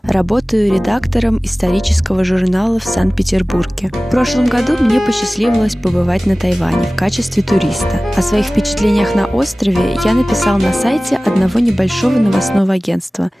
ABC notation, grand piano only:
X:1
M:3/4
L:1/8
Q:"Swing" 1/4=186
K:Fdor
V:1 name="Grand piano"
z4 [F,B,EAc] z | z4 [G,CFBd] z | z4 z [G,CFBd] | z3 [A,DGce] z2 |
[G,CFBd]4- [G,CFBd] z | z3 [B,EAdf] z2 | z4 z [G,CFBd] | z4 [G,CFBd]2 |
[G,CFBd]4- [G,CFBd] z | z [G,CFBd]3 z2 | [G,CFBd] z2 [G,CFBd] z2 | [F,B,EAc] z2 [F,B,EAc] z2 |
z4 [G,CFBd]2 |]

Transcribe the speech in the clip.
Работаю редактором исторического журнала в Санкт-Петербурге. В прошлом году мне посчастливилось побывать на Тайване в качестве туриста. О своих впечатлениях на острове я написал на сайте одного небольшого новостного агентства.